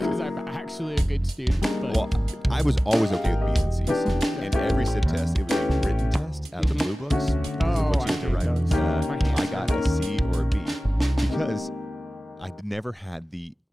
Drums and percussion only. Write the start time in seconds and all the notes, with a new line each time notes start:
0.97 kick, closed hi-hat
1.29 closed hi-hat
1.47 kick, snare
1.63 finger snap, snare, closed hi-hat
1.94 kick, closed hi-hat
2.11 kick, closed hi-hat
2.28 closed hi-hat
2.45 kick
2.60 closed hi-hat
2.77 kick, closed hi-hat
2.91 finger snap, snare, closed hi-hat
3.12 snare
3.25 closed hi-hat
3.56 kick, closed hi-hat
3.87 closed hi-hat
4.06 snare, closed hi-hat
4.21 finger snap, snare, closed hi-hat
4.52 kick, closed hi-hat
4.69 kick, closed hi-hat
4.86 closed hi-hat
5.03 kick
5.17 closed hi-hat
5.35 kick, closed hi-hat
5.49 finger snap, snare, closed hi-hat
5.70 snare
5.83 kick, closed hi-hat
5.99 closed hi-hat
6.14 kick, closed hi-hat
6.45 closed hi-hat
6.63 kick, snare
6.78 finger snap, snare, closed hi-hat
7.10 kick, closed hi-hat
7.27 kick, closed hi-hat
7.44 closed hi-hat
7.61 kick
7.76 closed hi-hat
7.93 kick, closed hi-hat
8.07 finger snap, snare, closed hi-hat
8.40 closed hi-hat
8.56 closed hi-hat
8.71 kick, closed hi-hat
9.02 closed hi-hat
9.21 kick, snare
9.36 finger snap, snare, closed hi-hat
9.68 kick, closed hi-hat
9.85 kick, closed hi-hat
10.02 closed hi-hat
10.19 kick
10.33 closed hi-hat
10.52 kick, closed hi-hat
10.68 snare
11.00 snare
11.18 snare